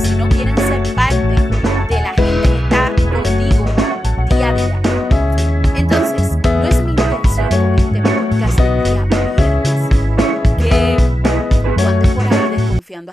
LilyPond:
<<
  \new Staff \with { instrumentName = "Clean electric guitar" } { \time 4/4 \key fis \dorian \tempo 4 = 112 r4 <cis' fis' a' cis''>16 r4. r16 <cis' fis' a' cis''>16 r8. | r4 <b e' gis' b'>16 r8 <b e' gis' b'>16 r4 <cis' fis' a' cis''>16 r8. | r4 <dis' fis' b' dis''>16 r4. r16 <e' gis' cis'' e''>16 r8. | r4 <e' gis' b' e''>16 r8 <e' gis' b' e''>16 r4 <cis' fis' a' cis''>16 r8. |
r4 <dis' fis' b' dis''>16 r4. r16 <cis' e' gis' cis''>16 r8. | r4 <b e' gis' b'>16 r8 <b e' gis' b'>16 r4 <cis' fis' a' cis''>16 r8. | }
  \new Staff \with { instrumentName = "Grand piano" } { \time 4/4 \key fis \dorian << { r2. <a'' b''>16 a''16 <fis'' gis''>16 fis''16~ | fis''16 r2 r8 dis''16 e''16 fis''16 a''16 fis''16~ | fis''16 r2. r8. | r8. e'''16 dis'''16 cis'''16 b''16 gis''8 r4. r16 |
r1 | r1 | } \\ { <a fis' cis''>8 r8 <a fis' cis''>8 r8 <a fis' cis''>8 r4. | <gis e' b'>8 r8 <gis e' b'>8 r8 <a fis' cis''>8 r4. | <b fis' dis''>8 r8 <b fis' dis''>8 <cis' gis' e''>4 r8 <cis' gis' e''>8 r8 | <b gis' e''>8 r4. <a fis' cis''>8 r8 <a fis' cis''>8 r8 |
<b fis' dis''>8 r8 <b fis' dis''>8 <cis' gis' e''>4 r8 <cis' gis' e''>8 r8 | <b gis' e''>8 r8 <b gis' dis''>8 r8 <a fis' cis''>8 r8 <a fis' cis''>8 r8 | } >> }
  \new Staff \with { instrumentName = "Tonewheel organ" } { \time 4/4 \key fis \dorian << { a'1 | gis'2 fis'2 | fis'4. e'2~ e'8~ | e'2 fis'2~ |
fis'4. e'2~ e'8~ | e'2 fis'2 | } \\ { fis'1 | e'2 cis'2 | dis'4. cis'2~ cis'8 | b2 cis'2 |
dis'4. cis'2~ cis'8 | b2 cis'2 | } >> }
  \new Staff \with { instrumentName = "Tonewheel organ" } { \clef bass \time 4/4 \key fis \dorian << { cis'1 | b2 a2 | b4. gis2~ gis8 | gis2 a2 |
b4. gis2~ gis8~ | gis2 a2 | } \\ { a1 | gis2 fis2~ | fis4. cis2~ cis8~ | cis2 fis2~ |
fis4. e2~ e8~ | e2 fis2 | } >> }
  \new Staff \with { instrumentName = "Fingered electric bass" } { \clef bass \time 4/4 \key fis \dorian fis,,8. gis,,16 fis,,8. a,,16 b,,16 a,,16 r16 gis,,16 fis,,8 dis,,16 r16 | e,,8 b,,4 e,,8 fis,,8 gis,,8. r16 a,,16 ais,,16 | b,,8 fis,,4 cis,8 dis,8. e,8 r16 fis,16 dis,16 | e,8 b,,4 gis,,8 fis,8. gis,8 r16 a,16 ais,,16 |
b,,8 fis,,4 cis,8 cis8 gis,,8. r16 a,,16 dis,16 | e,8 b,,4 gis,,8 fis,8. gis,8 r16 a,16 ais,,16 | }
  \new DrumStaff \with { instrumentName = "Drums" } \drummode { \time 4/4 hh8 <hh bd>8 <hh sn>8 hh8 hh8 <hh bd>16 sn16 <hh sn>8 hh8 | <cymc bd>8 <hh bd>8 <hh sn>8 <hh bd>8 hh8 <hh bd>16 sn16 <hh sn>8 hh8 | <hh bd>8 hh8 <hh sn>8 <hh bd>8 hh8 <hh bd>8 <hh sn>8 hh8 | <hh bd>8 <hh bd>8 <hh sn>8 <hh bd>8 hh8 <hh bd>8 <hh sn>8 hho16 sn16 |
<hh bd>8 hh8 <hh sn>8 <hh bd>8 hh8 <hh bd>8 <hh sn>8 <hh bd>16 sn16 | <hh bd>8 <hh bd>8 <hh sn>8 <hh bd>8 hh8 <hh bd>16 sn16 <hh sn>8 hho8 | }
>>